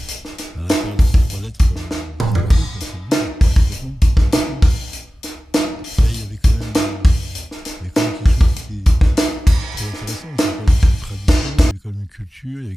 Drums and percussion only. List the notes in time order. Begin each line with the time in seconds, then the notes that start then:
0.08 closed hi-hat
0.25 snare
0.38 snare, closed hi-hat
0.69 snare, closed hi-hat
0.99 kick, open hi-hat
1.14 kick
1.30 closed hi-hat
1.59 kick, closed hi-hat
1.76 snare
1.91 snare
2.20 mid tom
2.35 floor tom
2.50 kick, splash
2.80 snare, closed hi-hat
3.11 snare, closed hi-hat
3.41 kick, open hi-hat
3.56 kick
3.72 closed hi-hat
4.01 kick, closed hi-hat
4.17 kick, snare
4.32 snare, closed hi-hat
4.62 kick, open hi-hat
4.93 closed hi-hat
5.23 snare, closed hi-hat
5.54 snare, closed hi-hat
5.84 open hi-hat
5.98 kick
6.14 closed hi-hat
6.44 kick, closed hi-hat
6.60 snare
6.75 snare, closed hi-hat
7.05 kick, open hi-hat
7.35 closed hi-hat
7.51 snare
7.65 snare, closed hi-hat
7.96 snare, closed hi-hat
8.26 kick, open hi-hat
8.41 kick
8.56 closed hi-hat
8.86 kick, closed hi-hat
9.01 kick, snare
9.17 snare, closed hi-hat
9.47 kick, crash
9.77 closed hi-hat
9.93 snare
10.07 snare, closed hi-hat
10.38 snare, closed hi-hat
10.68 kick, open hi-hat
10.83 kick
11.28 kick, snare, crash
11.59 kick, snare, crash